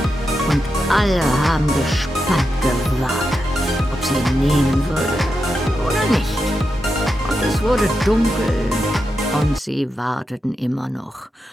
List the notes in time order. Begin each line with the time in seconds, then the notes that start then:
0.04 D#1 G3 A#3 D#4 A#4 D#5 D#6, kick
0.28 D#1 G3 A#3 D#4 A#4 D#5 D#6, open hi-hat
0.39 D#1 G3 A#3 D#4 A#4 C#5 C#6
0.51 D#1 G3 A#3 D#4 A#4 G5 G6, kick, clap
0.74 D#1 G3 A#3 D#4 A#4 C#5 C#6, open hi-hat
0.98 D#1 A#3 D#6, kick
1.21 D#1 G3 A#3 D#4 A#4 C#5 C#6, open hi-hat
1.33 D#1 G3 A#3 D#4 A#4 C#5 C#6
1.45 D#2 G3 F6, kick, clap
1.68 D#2 G3 A#3 D#4 A#4 C#5 C#6, open hi-hat
1.92 F1 F3 C4 D#4 G#4 D#5 D#6, kick
2.15 F1 F3 C4 D#4 G#4 D#5 D#6, open hi-hat
2.27 F1 F3 C4 D#4 G#4 C5 C6
2.39 F1 F3 C4 D#4 G#4 G6, kick, clap
2.62 F1 F3 C4 D#4 G#4 C5 C6, open hi-hat
2.86 F1 F3 C4 D#4 G#4 D#5 D#6, kick
3.09 F1 F3 C4 D#4 G#4 F5 F6, open hi-hat
3.21 F1 F3 C4 D#4 G#4 F5 F6
3.32 F1 F3 C6, kick, clap
3.44 F1 F3 C4 D#4 G#4 C5 C6
3.56 F1 F3 C4 D#4 G#4 F5 F6, open hi-hat
3.68 F1 F3 C4 D#4 G#4 G5 G6
3.79 F1 C4 D#4 D#6, kick
4.03 F1 F3 C4 D#4 G#4 D#5 D#6, open hi-hat
4.14 F1 F3 C4 D#4 G#4 C5 C6
4.26 F1 F3 C4 G6, kick, clap
4.49 F1 F3 C4 D#4 G#4 C5 C6, open hi-hat
4.73 F1 F3 C4 D#4 D#6, kick
4.96 F1 F3 C4 D#4 G#4 F5 F6, open hi-hat
5.08 F1 F3 C4 D#4 G#4 F5 F6
5.20 F1 F3 C4 D#4 G#4 C5 C6, kick, clap
5.32 F2 F3 C4 D#4 G#4 C5 C6
5.43 F2 F3 C4 D#4 G#4 F5 F6, open hi-hat
5.55 F1 F3 C4 D#4 G#4 G5 G6
5.67 G#1 G#3 C4 D#4 A#4 D#5 D#6, kick
5.90 G#1 G#3 C4 D#4 A#4 D#5 D#6, open hi-hat
6.02 G#1 G#3 C4 D#4 A#4 C5 C6
6.13 G#1 G#6, kick, clap
6.37 G#1 G#3 C4 D#4 A#4 C5 C6, open hi-hat
6.60 G#1 G#3 C4 D#4 A#4 D#5 D#6, kick
6.84 G#1 G#3 C4 D#4 A#4 F5 F6, open hi-hat
6.96 G#1 G#3 C4 D#4 A#4 F5 F6
7.07 G#1 G#3 C4 D#4 A#4 C5 C6, kick, clap
7.19 G#1 G#3 C4 D#4 A#4 C5 C6
7.31 G#1 G#3 C4 D#4 A#4 F5 F6, open hi-hat
7.42 G#1 G#3 C4 D#4 A#4 G#5 G#6
7.54 G#1 G#3 C4 D#4 A#4 D#5 D#6, kick
7.78 G#1 G#3 C4 D#4 A#4 D#5 D#6, clap, open hi-hat
7.89 G#1 G#3 C4 D#4 A#4 C5 C6
8.01 G#1 G#3 C4 D#4 A#4 G#5 G#6, kick, clap
8.24 G#1 G#3 C4 D#4 A#4 C5 C6, open hi-hat
8.48 G#1 G#3 C4 D#4 A#4 D#5 D#6, kick
8.71 G#1 G#3 C4 D#4 A#4 C5 C6, open hi-hat
8.83 G#1 G#3 C4 D#4 A#4 C5 C6
8.95 G#2 C4 A#4 F6, kick, clap
9.18 G#2 G#3 C4 D#4 A#4 C5 C6, open hi-hat
9.42 F1 C4 D#4 G#4 D#6, kick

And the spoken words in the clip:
und alle haben gespannt gewartet, ob sie ihn nehmen würde oder nicht. Und es wurde dunkel, und sie warteten immer noch,